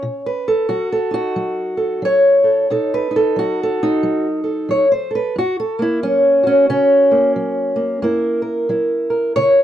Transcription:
0.00 0.65 B2 medium
0.00 0.26 C#5 medium
0.26 0.68 B4 medium
0.48 0.91 A4 medium
0.69 1.32 F#3 medium
0.69 1.13 F#4 medium
0.92 1.76 A4 medium
1.11 2.68 D#4 soft
1.11 2.03 F#4 medium
1.36 1.98 F#3 medium
1.77 2.43 A4 soft
2.02 2.64 F#3 medium
2.02 2.93 C#5 medium
2.44 2.67 A4 soft
2.70 3.32 B2 medium
2.70 3.10 D#4 medium
2.70 3.15 A4 medium
2.94 3.38 B4 medium
3.11 3.82 D#4 soft
3.16 3.60 A4 medium
3.36 3.98 F#3 medium
3.36 4.27 F#4 medium
3.63 4.43 A4 medium
3.83 4.85 D#4 medium
4.03 4.65 F#3 medium
4.44 5.09 A4 soft
4.69 5.31 F#3 medium
4.69 4.91 C#5 medium
4.92 5.14 C5 medium
5.11 5.34 A4 soft
5.15 5.37 B4 medium
5.36 5.98 F#2 medium
5.36 5.59 F#4 medium
5.60 5.82 A4 medium
5.79 7.10 A#3 soft
5.79 6.03 E4 medium
6.03 6.65 F#3 medium
6.03 6.46 C#4 medium
6.43 6.68 C#4 medium
6.43 8.03 F#4 soft
6.70 7.31 C#3 medium
6.70 8.03 C#4 loud
7.11 7.75 A#3 soft
7.36 7.98 F#3 medium
7.76 8.01 A#3 soft
8.02 8.64 F#2 medium
8.02 9.63 A#3 soft
8.02 8.69 E4 soft
8.02 8.41 A#4 medium
8.42 9.09 A#4 soft
8.69 9.30 F#3 medium
8.69 9.63 E4 soft
9.10 9.35 A#4 soft
9.36 9.63 C#3 medium
9.36 9.63 C#5 loud

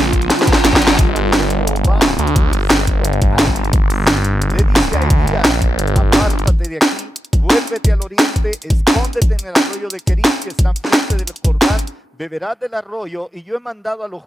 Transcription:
0.00 0.29 A#1 medium
0.00 0.95 D3 medium
0.00 0.95 G3 medium
0.00 0.95 F4 medium
0.13 kick medium
0.13 closed hi-hat medium
0.22 closed hi-hat soft
0.30 snare medium
0.30 closed hi-hat loud
0.30 reverse cymbal medium
0.39 snare medium
0.39 closed hi-hat soft
0.47 kick loud
0.47 closed hi-hat medium
0.53 snare medium
0.65 0.97 G1 medium
0.65 snare medium
0.65 closed hi-hat loud
0.73 kick medium
0.73 snare medium
0.82 closed hi-hat medium
0.87 snare loud
0.87 closed hi-hat soft
0.99 1.83 G1 medium
0.99 kick loud
0.99 closed hi-hat loud
1.16 closed hi-hat medium
1.33 snare loud
1.33 closed hi-hat medium
1.50 closed hi-hat medium
1.67 closed hi-hat loud
1.76 closed hi-hat soft
1.84 2.17 G1 medium
1.84 kick loud
1.84 closed hi-hat medium
2.02 snare loud
2.02 closed hi-hat medium
2.19 2.52 D2 loud
2.19 closed hi-hat medium
2.27 closed hi-hat soft
2.36 kick loud
2.36 closed hi-hat medium
2.53 2.69 G1 medium
2.53 closed hi-hat medium
2.70 3.20 G1 medium
2.70 snare loud
2.70 closed hi-hat medium
2.87 kick medium
2.87 closed hi-hat medium
3.05 closed hi-hat medium
3.13 closed hi-hat soft
3.22 3.37 G1 loud
3.22 kick loud
3.22 closed hi-hat medium
3.39 3.72 G1 loud
3.39 snare loud
3.39 closed hi-hat medium
3.47 kick medium
3.56 closed hi-hat medium
3.64 closed hi-hat soft
3.73 4.57 G1 medium
3.73 kick loud
3.73 closed hi-hat medium
3.90 closed hi-hat medium
4.07 snare loud
4.07 closed hi-hat medium
4.24 closed hi-hat medium
4.42 closed hi-hat medium
4.50 closed hi-hat soft
4.59 4.92 G1 medium
4.59 kick loud
4.59 closed hi-hat medium
4.76 snare loud
4.76 closed hi-hat medium
4.93 5.26 D2 medium
4.93 closed hi-hat medium
5.02 closed hi-hat soft
5.10 kick loud
5.10 closed hi-hat medium
5.27 5.43 G1 loud
5.27 closed hi-hat medium
5.45 5.77 A#1 medium
5.45 snare loud
5.45 closed hi-hat medium
5.62 kick medium
5.62 closed hi-hat medium
5.79 6.46 G1 loud
5.79 closed hi-hat medium
5.87 closed hi-hat soft
5.96 kick loud
5.96 closed hi-hat medium
6.13 snare loud
6.13 closed hi-hat medium
6.22 kick medium
6.30 closed hi-hat medium
6.39 closed hi-hat soft
6.47 kick loud
6.47 closed hi-hat medium
6.65 closed hi-hat medium
6.82 snare loud
6.82 closed hi-hat medium
6.99 closed hi-hat medium
7.16 closed hi-hat medium
7.25 closed hi-hat soft
7.33 kick loud
7.33 closed hi-hat medium
7.50 snare loud
7.50 closed hi-hat medium
7.67 closed hi-hat medium
7.76 closed hi-hat soft
7.84 kick loud
7.84 closed hi-hat medium
8.02 closed hi-hat medium
8.19 snare loud
8.19 closed hi-hat medium
8.36 kick medium
8.36 closed hi-hat medium
8.53 closed hi-hat medium
8.62 closed hi-hat soft
8.70 kick loud
8.70 closed hi-hat medium
8.87 snare loud
8.87 closed hi-hat medium
8.96 kick medium
9.05 closed hi-hat medium
9.13 closed hi-hat soft
9.22 kick loud
9.22 closed hi-hat medium
9.39 closed hi-hat medium
9.56 snare loud
9.56 closed hi-hat medium
9.73 closed hi-hat medium
9.90 closed hi-hat medium
9.99 closed hi-hat soft
10.07 kick medium
10.07 closed hi-hat medium
10.25 snare loud
10.25 closed hi-hat medium
10.42 closed hi-hat medium
10.50 closed hi-hat soft
10.59 kick loud
10.59 closed hi-hat medium
10.76 closed hi-hat medium
10.85 snare soft
10.93 snare loud
10.93 closed hi-hat medium
11.10 kick medium
11.10 closed hi-hat medium
11.19 closed hi-hat soft
11.27 closed hi-hat loud
11.36 closed hi-hat soft
11.45 kick loud
11.45 closed hi-hat medium
11.62 snare loud
11.62 closed hi-hat medium
11.70 kick medium
11.79 closed hi-hat medium
11.87 closed hi-hat soft

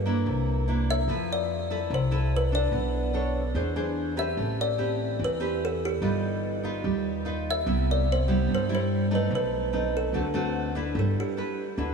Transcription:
0.00 0.22 G2 medium
0.00 0.43 G4 medium
0.06 0.64 A#3 medium
0.06 0.64 D4 medium
0.06 0.64 E4 medium
0.26 1.04 C2 medium
0.26 1.07 C3 medium
0.68 1.07 A#3 medium
0.68 1.07 D4 soft
0.68 1.07 E4 medium
0.91 1.27 E5 loud
1.08 1.86 F2 medium
1.08 1.88 F3 medium
1.08 1.49 E4 soft
1.08 1.49 A4 medium
1.08 1.50 B4 medium
1.32 1.88 D5 medium
1.70 2.08 E4 medium
1.70 2.08 A4 medium
1.70 2.08 B4 medium
1.90 2.69 C2 medium
1.90 2.71 C3 medium
1.94 2.35 C5 medium
2.11 2.49 E4 medium
2.11 2.49 A4 medium
2.11 2.49 B4 medium
2.37 2.55 B4 medium
2.52 3.11 D4 medium
2.52 3.11 A4 medium
2.52 3.73 D5 medium
2.72 3.50 B1 medium
2.72 3.53 B3 medium
3.14 3.41 D4 medium
3.14 3.42 A4 medium
3.14 3.42 C#5 medium
3.55 4.33 E2 medium
3.55 4.35 E3 medium
3.55 3.72 D4 soft
3.55 3.72 G#4 soft
3.55 3.73 C5 medium
3.76 4.14 D4 medium
3.76 4.14 G#4 medium
3.76 4.14 C5 medium
4.17 4.77 C4 medium
4.17 4.77 G4 medium
4.17 4.78 B4 medium
4.17 4.60 E5 medium
4.37 5.15 A1 medium
4.37 5.17 A3 medium
4.61 5.23 D5 loud
4.78 5.37 C4 medium
4.78 5.37 G4 medium
4.78 5.37 B4 medium
5.19 5.98 E2 medium
5.19 6.00 E3 medium
5.24 5.64 B4 medium
5.40 5.98 C4 medium
5.40 5.99 G4 medium
5.40 5.99 B4 medium
5.65 5.84 A4 medium
5.85 7.03 G4 medium
6.02 6.80 G1 medium
6.02 6.82 G3 medium
6.02 6.60 D#4 medium
6.02 6.60 F4 medium
6.02 6.61 B4 medium
6.63 7.22 D#4 medium
6.63 7.22 F4 medium
6.63 7.22 B4 medium
6.84 7.62 D#2 medium
6.84 7.64 G3 medium
7.25 7.63 D#4 medium
7.25 7.63 F4 medium
7.25 7.63 B4 medium
7.51 7.90 E5 medium
7.66 8.45 C2 medium
7.66 8.46 C3 medium
7.66 8.07 G3 medium
7.66 8.07 B3 medium
7.66 8.07 E4 medium
7.91 8.10 D5 medium
8.12 8.52 C5 medium
8.28 8.66 G3 medium
8.28 8.66 B3 medium
8.28 8.66 E4 medium
8.48 9.27 G2 medium
8.48 9.29 G2 medium
8.55 8.73 C5 medium
8.69 9.07 G3 medium
8.69 9.07 E4 medium
8.75 9.10 C5 medium
9.11 9.69 A3 medium
9.11 9.69 D#4 medium
9.15 9.34 B4 medium
9.31 10.09 B1 medium
9.31 10.11 B2 medium
9.35 9.97 B4 medium
9.73 10.12 A3 medium
9.73 10.12 C4 soft
9.73 10.12 D#4 medium
9.97 10.73 A4 medium
10.13 10.91 D2 medium
10.13 10.94 D3 medium
10.13 10.26 A3 soft
10.13 10.26 C4 medium
10.13 10.26 F#4 medium
10.34 10.72 A3 medium
10.34 10.72 C4 medium
10.34 10.72 F#4 medium
10.75 11.35 D4 medium
10.75 11.36 E4 medium
10.75 11.36 B4 medium
10.95 11.14 G1 loud
10.95 11.77 G3 soft
10.99 11.17 A4 medium
11.20 11.76 G4 medium
11.37 11.63 D4 soft
11.37 11.64 E4 medium
11.37 11.64 B4 medium
11.77 11.93 D2 medium
11.77 11.93 D3 soft
11.77 11.93 D4 soft
11.77 11.93 E4 soft
11.77 11.93 B4 medium

